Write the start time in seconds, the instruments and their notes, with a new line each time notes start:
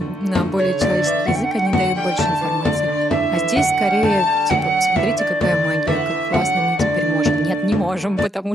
Already playing: hurdy-gurdy D3 A3
0.35 frame drum
0.56 lute C#3, fiddle C#5, recorder C#5
0.79 lute D3, fiddle D5, recorder D5, frame drum
1.02 lute E3, fiddle E5
1.26 recorder F#5, frame drum
1.35 recorder G5
1.44 recorder F#5
1.51 recorder G5
1.59 recorder F#5
1.66 recorder G5
1.73 lute F#3, recorder F#5, fiddle F#5, frame drum
1.95 lute G3, recorder G5, fiddle G5
2.18 lute A3, recorder A5, fiddle A5, frame drum
2.41 lute E3
2.64 hurdy-gurdy D3 A3, lute D3, recorder D5, fiddle D5, frame drum
2.88 lute D3, fiddle D5
3.10 lute E3, fiddle E5, recorder E5, frame drum
3.36 lute E3
3.55 lute F#3, fiddle F#5, recorder F#5, frame drum
3.81 lute G3
4.03 lute A3, fiddle A5, recorder A5, frame drum
4.27 lute G3
4.48 lute F#3, fiddle F#5, recorder F#5, frame drum
4.59 recorder G5
4.63 lute F#3, recorder F#5, fiddle F#5
4.90 lute F#3
4.96 lute E3, recorder E5, fiddle E5, frame drum
5.18 fiddle D5, recorder D5
5.40 lute D3, fiddle D5, recorder D5, frame drum
5.63 fiddle D5
5.87 lute E3, recorder E5, fiddle E5, frame drum
5.94 fiddle F#5
6.02 fiddle E5
6.10 lute E3
6.32 lute F#3, fiddle F#5, recorder F#5, frame drum
6.56 lute E3
6.79 lute D3, fiddle D5, recorder D5, frame drum
7.26 frame drum
7.72 frame drum
7.96 frame drum
8.17 hurdy-gurdy D3 A3, recorder D5, fiddle D5, frame drum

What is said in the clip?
на более человеческий язык, они дают больше информации. А здесь скорее, типа, посмотрите, какая магия, как классно мы теперь можем. Нет, не можем, потому